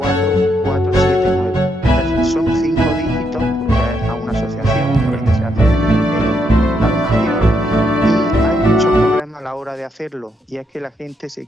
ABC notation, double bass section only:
X:1
M:3/4
L:1/8
Q:1/4=98
K:Alyd
V:1 name="Double bass section" clef=bass
F,,, F,,, F,,, F,,, F,,, F,,, | E,,, E,,, E,,, E,,, E,,, E,,, | A,,, A,,, A,,, A,,, A,,, A,,, | [K:Dmix] A,,, A,,, A,,, A,,, A,,, A,,, |
A,,, A,,, A,,, A,,, A,,, A,,, |]